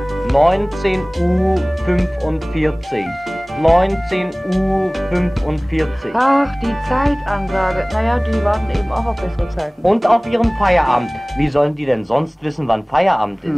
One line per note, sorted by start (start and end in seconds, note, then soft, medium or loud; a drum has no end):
0.00 0.27 G1 loud
0.00 0.52 B4 medium
0.09 0.19 G2 medium
0.09 0.19 D3 medium
0.09 0.20 D4 medium
0.09 0.20 G4 medium
0.09 0.20 B4 medium
0.09 closed hi-hat soft
0.29 1.11 G1 medium
0.29 kick loud
0.29 cross-stick loud
0.29 closed hi-hat medium
0.51 0.62 G2 medium
0.51 0.62 D3 medium
0.51 0.75 A4 medium
0.51 closed hi-hat medium
0.71 0.83 G3 medium
0.71 0.83 B3 medium
0.71 0.86 D4 medium
0.71 0.84 D4 medium
0.71 0.86 G4 medium
0.71 0.86 B4 medium
0.71 1.17 B4 medium
0.71 closed hi-hat medium
0.94 1.04 G2 medium
0.94 1.04 D3 medium
0.94 1.05 D4 medium
0.94 1.05 G4 medium
0.94 1.04 B4 medium
0.94 closed hi-hat medium
1.14 1.75 D2 loud
1.14 1.40 C5 loud
1.14 closed hi-hat loud
1.37 1.47 D2 medium
1.37 1.46 A2 medium
1.37 1.58 D5 medium
1.56 1.67 F3 medium
1.56 1.68 A3 medium
1.56 1.68 D4 medium
1.56 1.70 F4 medium
1.56 1.70 A4 medium
1.56 1.71 D5 medium
1.56 2.39 D5 medium
1.56 closed hi-hat medium
1.77 1.98 C2 medium
1.77 1.88 D2 medium
1.77 1.88 A2 medium
1.77 1.89 F4 soft
1.77 1.89 A4 medium
1.77 1.89 D5 medium
1.77 closed hi-hat medium
1.99 2.38 B1 medium
1.99 kick loud
1.99 cross-stick loud
1.99 closed hi-hat loud
2.20 2.31 D2 medium
2.20 2.31 A2 medium
2.20 closed hi-hat medium
2.41 2.81 A1 medium
2.41 2.52 F3 medium
2.41 2.52 A3 medium
2.41 2.52 D4 medium
2.41 2.55 F4 medium
2.41 2.55 A4 medium
2.41 2.56 D5 medium
2.41 closed hi-hat medium
2.63 2.74 F4 soft
2.63 2.73 A4 medium
2.63 2.73 D5 medium
2.83 3.08 G5 loud
2.83 closed hi-hat medium
3.06 3.15 D2 medium
3.06 3.15 A2 medium
3.06 3.48 F5 loud
3.26 3.37 F3 medium
3.26 3.37 A3 medium
3.26 3.37 D4 medium
3.26 3.40 F4 medium
3.26 3.40 A4 medium
3.26 3.40 D5 medium
3.26 closed hi-hat medium
3.47 3.58 D2 medium
3.47 3.58 A2 medium
3.47 3.58 F4 medium
3.47 3.58 A4 medium
3.47 3.58 D5 medium
3.47 3.67 G5 loud
3.47 closed hi-hat soft
3.68 4.07 A1 loud
3.68 3.89 A5 loud
3.68 kick loud
3.68 cross-stick loud
3.68 closed hi-hat medium
3.90 4.00 D2 medium
3.90 4.00 A2 medium
3.90 4.13 F5 medium
3.90 closed hi-hat medium
4.09 4.21 F3 medium
4.09 4.21 A3 medium
4.09 4.21 D4 medium
4.09 4.24 F4 medium
4.09 4.25 A4 medium
4.09 4.32 D5 medium
4.09 4.25 D5 medium
4.09 closed hi-hat medium
4.32 4.42 D2 medium
4.32 4.42 A2 medium
4.32 5.55 D5 medium
4.32 closed hi-hat medium
4.52 4.73 G1 loud
4.52 closed hi-hat loud
4.75 4.84 G2 medium
4.75 4.85 D3 medium
4.94 5.15 G1 loud
4.94 5.06 G3 medium
4.94 5.06 B3 medium
4.94 5.06 D4 medium
4.94 5.08 G4 medium
4.94 5.08 B4 medium
4.94 5.09 D5 medium
4.94 cross-stick medium
4.94 closed hi-hat medium
5.15 5.36 A1 medium
5.15 5.27 G2 medium
5.15 5.27 D3 medium
5.15 5.27 G4 soft
5.15 5.27 B4 medium
5.15 5.27 D5 medium
5.15 closed hi-hat medium
5.36 5.97 B1 loud
5.36 kick loud
5.36 cross-stick loud
5.36 closed hi-hat loud
5.58 5.69 G2 medium
5.58 5.69 D3 medium
5.58 closed hi-hat medium
5.79 5.90 G3 medium
5.79 5.90 B3 medium
5.79 5.90 D4 medium
5.79 5.93 G4 medium
5.79 5.93 B4 medium
5.79 5.94 D5 medium
5.79 closed hi-hat medium
6.02 6.12 G4 medium
6.02 6.12 B4 medium
6.02 6.11 D5 medium
6.21 6.47 F5 loud
6.21 closed hi-hat medium
6.44 6.63 G1 medium
6.44 6.53 G2 medium
6.44 6.54 D3 medium
6.44 6.67 G5 medium
6.64 7.03 G1 loud
6.64 6.75 G3 medium
6.64 6.75 B3 medium
6.64 6.75 D4 medium
6.64 6.77 G4 medium
6.64 6.78 B4 medium
6.64 6.78 D5 medium
6.64 7.29 A5 loud
6.64 closed hi-hat medium
6.86 6.96 G2 medium
6.86 6.96 D3 medium
6.86 6.96 G4 soft
6.86 6.96 B4 medium
6.86 6.96 D5 medium
6.86 closed hi-hat medium
7.06 7.87 G1 medium
7.06 kick loud
7.06 cross-stick loud
7.06 closed hi-hat medium
7.28 7.38 G2 medium
7.28 7.38 D3 medium
7.28 7.48 G5 medium
7.28 closed hi-hat soft
7.47 7.59 G3 medium
7.47 7.59 B3 medium
7.47 7.59 D4 medium
7.47 7.62 G4 medium
7.47 7.62 B4 medium
7.47 7.63 D5 medium
7.47 7.93 F5 loud
7.47 open hi-hat soft
7.70 7.80 G2 medium
7.70 7.80 D3 medium
7.70 7.81 G4 medium
7.70 7.80 B4 medium
7.70 7.80 D5 medium
7.70 closed hi-hat medium
7.90 8.51 D2 loud
7.90 8.58 D5 loud
7.90 closed hi-hat loud
8.13 8.22 D2 medium
8.13 8.22 A2 medium
8.33 8.43 F3 medium
8.33 8.43 A3 medium
8.33 8.43 D4 medium
8.33 8.46 F4 medium
8.33 8.47 A4 medium
8.33 8.47 D5 medium
8.33 closed hi-hat medium
8.54 8.74 C2 medium
8.54 8.65 D2 medium
8.54 8.65 A2 medium
8.54 8.65 F4 medium
8.54 8.65 A4 medium
8.54 8.65 D5 medium
8.54 9.40 G5 medium
8.54 closed hi-hat medium
8.75 9.14 B1 medium
8.75 kick loud
8.75 cross-stick loud
8.75 closed hi-hat medium
8.96 9.07 D2 medium
8.96 9.07 A2 medium
8.96 closed hi-hat medium
9.17 9.57 A1 loud
9.17 9.28 F3 medium
9.17 9.28 A3 medium
9.17 9.28 D4 medium
9.17 9.31 F4 medium
9.17 9.31 A4 medium
9.17 9.32 D5 medium
9.17 closed hi-hat medium
9.39 9.50 F4 medium
9.39 9.50 A4 medium
9.39 9.49 D5 medium
9.39 kick medium
9.59 closed hi-hat medium
9.82 9.91 D2 medium
9.82 9.92 A2 medium
10.02 10.12 F3 medium
10.02 10.12 A3 medium
10.02 10.13 D4 medium
10.02 10.16 F4 medium
10.02 10.16 A4 medium
10.02 10.16 D5 medium
10.02 closed hi-hat medium
10.23 10.33 D2 medium
10.23 10.33 A2 medium
10.23 10.34 F4 medium
10.23 10.34 A4 medium
10.23 10.34 D5 medium
10.23 closed hi-hat soft
10.44 10.83 A1 loud
10.44 10.89 A5 loud
10.44 kick loud
10.44 cross-stick medium
10.44 closed hi-hat medium
10.65 10.76 D2 medium
10.65 10.76 A2 medium
10.65 closed hi-hat medium
10.86 10.97 F3 medium
10.86 10.97 A3 medium
10.86 10.97 D4 medium
10.86 11.00 F4 medium
10.86 11.00 A4 medium
10.86 11.01 D5 medium
10.86 11.48 G5 loud
10.86 open hi-hat soft
11.08 11.18 D2 medium
11.08 11.18 A2 medium
11.08 closed hi-hat medium
11.28 11.48 G1 loud
11.28 closed hi-hat medium